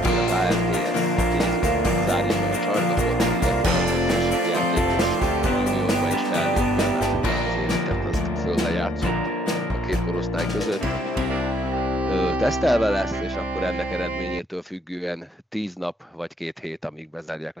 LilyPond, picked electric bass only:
\new Staff \with { instrumentName = "Picked electric bass" } { \clef bass \time 4/4 \key c \major \tempo 4 = 134 bes,,2 r8 bes,,4 d,8 | g,,2 r8 bes,,4 c,8 | f,,2 r8 f,,4 d,8 | g,,2 r8 g,,4 g,,8 |
bes,,4. g,,8 d,2 | bes,,8 r4 bes,,8 bes,,2 | c,16 r8 c,2.~ c,16~ | c,1 | }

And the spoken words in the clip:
ki az ANTS, nézi meg, zárja be a csarnokot, illetve az összes játékos juniorba és felnőttbe, mert hogy az érintett az föl lejátszott a két korosztály között tesztelve lesz, és akkor ennek eredményétől függően tíz nap vagy két hét, amíg bezárják a